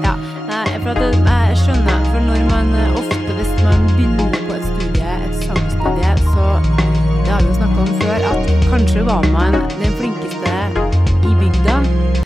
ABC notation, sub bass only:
X:1
M:4/4
L:1/16
Q:"Swing 16ths" 1/4=98
K:Fphr
V:1 name="Sub bass" clef=bass
z6 F,,, F,,4 C,,4- C,,- | C,,3 z3 F,,, F,,3 A,,,2 z2 E,,,2- | E,,,6 E,,, E,,4 B,,,4- B,,,- | B,,,3 z3 E,,, E,,3 G,,,2 D,,2 E,,, z |
z6 F,,, F,,4 C,,4- C,, |]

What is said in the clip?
Ja, nei, for at jeg skjønner, for når man eh, ofte, hvis man begynner på et studie, et sangstudie, så det har vi jo snakka om før, at kanskje var man den flinkeste i bygda.